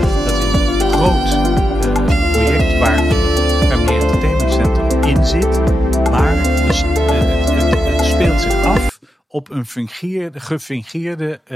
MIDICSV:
0, 0, Header, 1, 6, 480
1, 0, Start_track
1, 0, Tempo, 512821
1, 36, Time_signature, 4, 2, 24, 8
1, 8324, End_track
2, 0, Start_track
2, 0, Title_t, "Violin"
2, 0, Program_c, 0, 40
2, 36, Note_on_c, 0, 74, 112
2, 761, Note_on_c, 0, 79, 105
2, 775, Note_off_c, 0, 74, 0
2, 1718, Note_off_c, 0, 79, 0
2, 1960, Note_on_c, 0, 77, 115
2, 2439, Note_on_c, 0, 76, 113
2, 2453, Note_off_c, 0, 77, 0
2, 2917, Note_on_c, 0, 74, 116
2, 2931, Note_off_c, 0, 76, 0
2, 3629, Note_on_c, 0, 72, 98
2, 3643, Note_off_c, 0, 74, 0
2, 4592, Note_off_c, 0, 72, 0
2, 5816, Note_on_c, 0, 77, 91
2, 6528, Note_on_c, 0, 76, 97
2, 6542, Note_off_c, 0, 77, 0
2, 7731, Note_on_c, 0, 77, 105
2, 7745, Note_off_c, 0, 76, 0
2, 8324, Note_off_c, 0, 77, 0
2, 8324, End_track
3, 0, Start_track
3, 0, Title_t, "Upright piano"
3, 0, Program_c, 1, 0
3, 0, Control_c, 1, 64, 127
3, 28, Note_on_c, 1, 67, 95
3, 48, Control_c, 1, 64, 0
3, 145, Note_on_c, 1, 62, 73
3, 146, Note_off_c, 1, 67, 0
3, 215, Control_c, 1, 64, 127
3, 263, Note_on_c, 1, 59, 67
3, 264, Note_off_c, 1, 62, 0
3, 383, Note_off_c, 1, 59, 0
3, 511, Note_on_c, 1, 62, 78
3, 627, Note_off_c, 1, 62, 0
3, 634, Note_on_c, 1, 65, 80
3, 703, Note_off_c, 1, 65, 0
3, 752, Note_on_c, 1, 67, 102
3, 868, Note_off_c, 1, 67, 0
3, 875, Note_on_c, 1, 62, 78
3, 989, Note_off_c, 1, 62, 0
3, 995, Note_on_c, 1, 59, 80
3, 1109, Note_off_c, 1, 59, 0
3, 1232, Note_on_c, 1, 62, 77
3, 1348, Note_off_c, 1, 62, 0
3, 1359, Note_on_c, 1, 65, 74
3, 1425, Note_off_c, 1, 65, 0
3, 1474, Note_on_c, 1, 67, 101
3, 1589, Note_off_c, 1, 67, 0
3, 1596, Note_on_c, 1, 62, 74
3, 1710, Note_off_c, 1, 62, 0
3, 1717, Note_on_c, 1, 59, 73
3, 1830, Note_off_c, 1, 59, 0
3, 1953, Note_on_c, 1, 62, 74
3, 1966, Control_c, 1, 64, 0
3, 2068, Note_off_c, 1, 62, 0
3, 2077, Note_on_c, 1, 65, 72
3, 2137, Control_c, 1, 64, 127
3, 2145, Note_off_c, 1, 65, 0
3, 2193, Note_on_c, 1, 69, 96
3, 2308, Note_off_c, 1, 69, 0
3, 2311, Note_on_c, 1, 62, 74
3, 2427, Note_off_c, 1, 62, 0
3, 2432, Note_on_c, 1, 60, 82
3, 2548, Note_off_c, 1, 60, 0
3, 2670, Note_on_c, 1, 62, 74
3, 2787, Note_off_c, 1, 62, 0
3, 2791, Note_on_c, 1, 65, 78
3, 2862, Note_off_c, 1, 65, 0
3, 2911, Note_on_c, 1, 69, 105
3, 3027, Note_off_c, 1, 69, 0
3, 3027, Note_on_c, 1, 62, 73
3, 3145, Note_off_c, 1, 62, 0
3, 3147, Note_on_c, 1, 60, 74
3, 3265, Note_off_c, 1, 60, 0
3, 3394, Note_on_c, 1, 62, 82
3, 3509, Note_off_c, 1, 62, 0
3, 3512, Note_on_c, 1, 65, 77
3, 3582, Note_off_c, 1, 65, 0
3, 3636, Note_on_c, 1, 69, 100
3, 3750, Note_off_c, 1, 69, 0
3, 3753, Note_on_c, 1, 62, 77
3, 3863, Note_on_c, 1, 60, 81
3, 3868, Note_off_c, 1, 62, 0
3, 3890, Control_c, 1, 64, 0
3, 3983, Note_off_c, 1, 60, 0
3, 4065, Control_c, 1, 64, 127
3, 4113, Note_on_c, 1, 64, 70
3, 4227, Note_on_c, 1, 67, 77
3, 4228, Note_off_c, 1, 64, 0
3, 4299, Note_off_c, 1, 67, 0
3, 4345, Note_on_c, 1, 69, 91
3, 4464, Note_off_c, 1, 69, 0
3, 4465, Note_on_c, 1, 64, 75
3, 4584, Note_off_c, 1, 64, 0
3, 4586, Note_on_c, 1, 60, 79
3, 4705, Note_off_c, 1, 60, 0
3, 4830, Note_on_c, 1, 64, 81
3, 4947, Note_off_c, 1, 64, 0
3, 4953, Note_on_c, 1, 67, 73
3, 5023, Note_off_c, 1, 67, 0
3, 5074, Note_on_c, 1, 69, 93
3, 5189, Note_off_c, 1, 69, 0
3, 5192, Note_on_c, 1, 64, 73
3, 5308, Note_off_c, 1, 64, 0
3, 5311, Note_on_c, 1, 60, 81
3, 5427, Note_off_c, 1, 60, 0
3, 5552, Note_on_c, 1, 64, 76
3, 5668, Note_off_c, 1, 64, 0
3, 5671, Note_on_c, 1, 67, 71
3, 5742, Note_off_c, 1, 67, 0
3, 5788, Note_on_c, 1, 69, 95
3, 5809, Control_c, 1, 64, 0
3, 5906, Note_off_c, 1, 69, 0
3, 5915, Note_on_c, 1, 62, 70
3, 5988, Control_c, 1, 64, 127
3, 6029, Note_off_c, 1, 62, 0
3, 6030, Note_on_c, 1, 60, 68
3, 6147, Note_off_c, 1, 60, 0
3, 6270, Note_on_c, 1, 62, 78
3, 6387, Note_off_c, 1, 62, 0
3, 6397, Note_on_c, 1, 65, 72
3, 6465, Note_off_c, 1, 65, 0
3, 6515, Note_on_c, 1, 69, 100
3, 6629, Note_off_c, 1, 69, 0
3, 6638, Note_on_c, 1, 62, 78
3, 6751, Note_off_c, 1, 62, 0
3, 6757, Note_on_c, 1, 60, 85
3, 6870, Note_off_c, 1, 60, 0
3, 6996, Note_on_c, 1, 62, 75
3, 7110, Note_off_c, 1, 62, 0
3, 7111, Note_on_c, 1, 65, 75
3, 7182, Note_off_c, 1, 65, 0
3, 7231, Note_on_c, 1, 69, 101
3, 7347, Note_off_c, 1, 69, 0
3, 7361, Note_on_c, 1, 62, 78
3, 7472, Note_off_c, 1, 62, 0
3, 7480, Note_on_c, 1, 60, 70
3, 7592, Note_off_c, 1, 60, 0
3, 7717, Note_on_c, 1, 62, 82
3, 7729, Control_c, 1, 64, 0
3, 7830, Note_off_c, 1, 62, 0
3, 7835, Note_on_c, 1, 65, 72
3, 7894, Control_c, 1, 64, 127
3, 7904, Note_off_c, 1, 65, 0
3, 7954, Note_on_c, 1, 67, 101
3, 8069, Note_off_c, 1, 67, 0
3, 8079, Note_on_c, 1, 62, 76
3, 8191, Note_off_c, 1, 62, 0
3, 8197, Note_on_c, 1, 59, 81
3, 8310, Note_off_c, 1, 59, 0
3, 8324, End_track
4, 0, Start_track
4, 0, Title_t, "Analog synth pad"
4, 0, Program_c, 2, 89
4, 0, Note_on_c, 2, 53, 72
4, 0, Note_on_c, 2, 65, 83
4, 38, Note_on_c, 2, 59, 69
4, 39, Note_on_c, 2, 50, 84
4, 40, Note_on_c, 2, 55, 76
4, 1938, Note_off_c, 2, 59, 0
4, 1939, Note_off_c, 2, 55, 0
4, 1962, Note_on_c, 2, 60, 71
4, 1967, Note_on_c, 2, 57, 73
4, 3837, Note_off_c, 2, 53, 0
4, 3840, Note_off_c, 2, 50, 0
4, 3840, Note_off_c, 2, 65, 0
4, 3860, Note_off_c, 2, 60, 0
4, 3862, Note_off_c, 2, 57, 0
4, 3880, Note_on_c, 2, 52, 82
4, 3881, Note_on_c, 2, 67, 87
4, 3883, Note_on_c, 2, 55, 68
4, 3883, Note_on_c, 2, 57, 70
4, 3886, Note_on_c, 2, 60, 73
4, 5778, Note_off_c, 2, 52, 0
4, 5779, Note_off_c, 2, 67, 0
4, 5780, Note_off_c, 2, 55, 0
4, 5803, Note_on_c, 2, 50, 75
4, 5803, Note_on_c, 2, 53, 71
4, 5804, Note_on_c, 2, 65, 84
4, 7682, Note_off_c, 2, 57, 0
4, 7683, Note_off_c, 2, 60, 0
4, 7725, Note_on_c, 2, 55, 76
4, 7725, Note_on_c, 2, 59, 76
4, 8324, Note_off_c, 2, 50, 0
4, 8324, Note_off_c, 2, 53, 0
4, 8324, Note_off_c, 2, 55, 0
4, 8324, Note_off_c, 2, 59, 0
4, 8324, Note_off_c, 2, 65, 0
4, 8324, End_track
5, 0, Start_track
5, 0, Title_t, "Analog synth bass"
5, 0, Program_c, 3, 38
5, 30, Note_on_c, 3, 31, 88
5, 1929, Note_off_c, 3, 31, 0
5, 1948, Note_on_c, 3, 38, 87
5, 3848, Note_off_c, 3, 38, 0
5, 3870, Note_on_c, 3, 36, 95
5, 5769, Note_off_c, 3, 36, 0
5, 5788, Note_on_c, 3, 38, 86
5, 7687, Note_off_c, 3, 38, 0
5, 7713, Note_on_c, 3, 31, 87
5, 8324, Note_off_c, 3, 31, 0
5, 8324, End_track
6, 0, Start_track
6, 0, Title_t, "Drums"
6, 28, Note_on_c, 9, 36, 111
6, 32, Note_on_c, 9, 42, 29
6, 121, Note_off_c, 9, 36, 0
6, 125, Note_off_c, 9, 42, 0
6, 269, Note_on_c, 9, 42, 70
6, 363, Note_off_c, 9, 42, 0
6, 390, Note_on_c, 9, 42, 43
6, 483, Note_off_c, 9, 42, 0
6, 507, Note_on_c, 9, 36, 107
6, 509, Note_on_c, 9, 42, 32
6, 601, Note_off_c, 9, 36, 0
6, 603, Note_off_c, 9, 42, 0
6, 750, Note_on_c, 9, 42, 75
6, 843, Note_off_c, 9, 42, 0
6, 873, Note_on_c, 9, 42, 44
6, 873, Note_on_c, 9, 77, 65
6, 967, Note_off_c, 9, 42, 0
6, 967, Note_off_c, 9, 77, 0
6, 987, Note_on_c, 9, 36, 101
6, 993, Note_on_c, 9, 42, 31
6, 1081, Note_off_c, 9, 36, 0
6, 1087, Note_off_c, 9, 42, 0
6, 1231, Note_on_c, 9, 42, 71
6, 1325, Note_off_c, 9, 42, 0
6, 1357, Note_on_c, 9, 42, 45
6, 1450, Note_off_c, 9, 42, 0
6, 1467, Note_on_c, 9, 36, 105
6, 1473, Note_on_c, 9, 42, 33
6, 1560, Note_off_c, 9, 36, 0
6, 1567, Note_off_c, 9, 42, 0
6, 1709, Note_on_c, 9, 42, 75
6, 1802, Note_off_c, 9, 42, 0
6, 1831, Note_on_c, 9, 42, 44
6, 1831, Note_on_c, 9, 77, 60
6, 1925, Note_off_c, 9, 42, 0
6, 1925, Note_off_c, 9, 77, 0
6, 1947, Note_on_c, 9, 36, 115
6, 1952, Note_on_c, 9, 42, 30
6, 2040, Note_off_c, 9, 36, 0
6, 2046, Note_off_c, 9, 42, 0
6, 2190, Note_on_c, 9, 42, 71
6, 2284, Note_off_c, 9, 42, 0
6, 2312, Note_on_c, 9, 42, 43
6, 2405, Note_off_c, 9, 42, 0
6, 2427, Note_on_c, 9, 36, 105
6, 2432, Note_on_c, 9, 42, 34
6, 2520, Note_off_c, 9, 36, 0
6, 2526, Note_off_c, 9, 42, 0
6, 2673, Note_on_c, 9, 42, 72
6, 2766, Note_off_c, 9, 42, 0
6, 2790, Note_on_c, 9, 42, 44
6, 2790, Note_on_c, 9, 77, 64
6, 2884, Note_off_c, 9, 42, 0
6, 2884, Note_off_c, 9, 77, 0
6, 2907, Note_on_c, 9, 36, 115
6, 2907, Note_on_c, 9, 42, 33
6, 3000, Note_off_c, 9, 42, 0
6, 3001, Note_off_c, 9, 36, 0
6, 3152, Note_on_c, 9, 42, 71
6, 3245, Note_off_c, 9, 42, 0
6, 3270, Note_on_c, 9, 42, 48
6, 3363, Note_off_c, 9, 42, 0
6, 3387, Note_on_c, 9, 36, 110
6, 3390, Note_on_c, 9, 42, 35
6, 3481, Note_off_c, 9, 36, 0
6, 3484, Note_off_c, 9, 42, 0
6, 3630, Note_on_c, 9, 42, 73
6, 3630, Note_on_c, 9, 77, 64
6, 3724, Note_off_c, 9, 42, 0
6, 3724, Note_off_c, 9, 77, 0
6, 3754, Note_on_c, 9, 42, 44
6, 3848, Note_off_c, 9, 42, 0
6, 3867, Note_on_c, 9, 36, 107
6, 3873, Note_on_c, 9, 42, 28
6, 3961, Note_off_c, 9, 36, 0
6, 3966, Note_off_c, 9, 42, 0
6, 4116, Note_on_c, 9, 42, 72
6, 4209, Note_off_c, 9, 42, 0
6, 4233, Note_on_c, 9, 42, 44
6, 4326, Note_off_c, 9, 42, 0
6, 4347, Note_on_c, 9, 36, 111
6, 4349, Note_on_c, 9, 42, 32
6, 4441, Note_off_c, 9, 36, 0
6, 4443, Note_off_c, 9, 42, 0
6, 4592, Note_on_c, 9, 42, 75
6, 4685, Note_off_c, 9, 42, 0
6, 4710, Note_on_c, 9, 42, 44
6, 4710, Note_on_c, 9, 77, 62
6, 4804, Note_off_c, 9, 42, 0
6, 4804, Note_off_c, 9, 77, 0
6, 4827, Note_on_c, 9, 36, 111
6, 4829, Note_on_c, 9, 42, 31
6, 4921, Note_off_c, 9, 36, 0
6, 4922, Note_off_c, 9, 42, 0
6, 5074, Note_on_c, 9, 42, 68
6, 5167, Note_off_c, 9, 42, 0
6, 5191, Note_on_c, 9, 42, 43
6, 5284, Note_off_c, 9, 42, 0
6, 5307, Note_on_c, 9, 36, 111
6, 5314, Note_on_c, 9, 42, 31
6, 5400, Note_off_c, 9, 36, 0
6, 5408, Note_off_c, 9, 42, 0
6, 5551, Note_on_c, 9, 42, 71
6, 5645, Note_off_c, 9, 42, 0
6, 5670, Note_on_c, 9, 42, 43
6, 5670, Note_on_c, 9, 77, 57
6, 5764, Note_off_c, 9, 42, 0
6, 5764, Note_off_c, 9, 77, 0
6, 5787, Note_on_c, 9, 36, 106
6, 5789, Note_on_c, 9, 42, 29
6, 5880, Note_off_c, 9, 36, 0
6, 5883, Note_off_c, 9, 42, 0
6, 6032, Note_on_c, 9, 42, 75
6, 6126, Note_off_c, 9, 42, 0
6, 6153, Note_on_c, 9, 42, 42
6, 6246, Note_off_c, 9, 42, 0
6, 6266, Note_on_c, 9, 36, 106
6, 6273, Note_on_c, 9, 37, 93
6, 6273, Note_on_c, 9, 42, 33
6, 6360, Note_off_c, 9, 36, 0
6, 6367, Note_off_c, 9, 37, 0
6, 6367, Note_off_c, 9, 42, 0
6, 6512, Note_on_c, 9, 42, 72
6, 6606, Note_off_c, 9, 42, 0
6, 6632, Note_on_c, 9, 42, 43
6, 6632, Note_on_c, 9, 77, 65
6, 6726, Note_off_c, 9, 42, 0
6, 6726, Note_off_c, 9, 77, 0
6, 6748, Note_on_c, 9, 36, 96
6, 6755, Note_on_c, 9, 42, 30
6, 6841, Note_off_c, 9, 36, 0
6, 6849, Note_off_c, 9, 42, 0
6, 6995, Note_on_c, 9, 42, 74
6, 7089, Note_off_c, 9, 42, 0
6, 7117, Note_on_c, 9, 42, 42
6, 7211, Note_off_c, 9, 42, 0
6, 7229, Note_on_c, 9, 36, 104
6, 7235, Note_on_c, 9, 37, 95
6, 7235, Note_on_c, 9, 42, 32
6, 7323, Note_off_c, 9, 36, 0
6, 7329, Note_off_c, 9, 37, 0
6, 7329, Note_off_c, 9, 42, 0
6, 7479, Note_on_c, 9, 42, 74
6, 7479, Note_on_c, 9, 77, 61
6, 7573, Note_off_c, 9, 42, 0
6, 7573, Note_off_c, 9, 77, 0
6, 7594, Note_on_c, 9, 42, 39
6, 7688, Note_off_c, 9, 42, 0
6, 7711, Note_on_c, 9, 36, 107
6, 7719, Note_on_c, 9, 42, 28
6, 7805, Note_off_c, 9, 36, 0
6, 7813, Note_off_c, 9, 42, 0
6, 7962, Note_on_c, 9, 42, 71
6, 8055, Note_off_c, 9, 42, 0
6, 8083, Note_on_c, 9, 42, 40
6, 8176, Note_off_c, 9, 42, 0
6, 8191, Note_on_c, 9, 36, 99
6, 8203, Note_on_c, 9, 37, 92
6, 8203, Note_on_c, 9, 42, 31
6, 8285, Note_off_c, 9, 36, 0
6, 8297, Note_off_c, 9, 37, 0
6, 8297, Note_off_c, 9, 42, 0
6, 8324, End_track
0, 0, End_of_file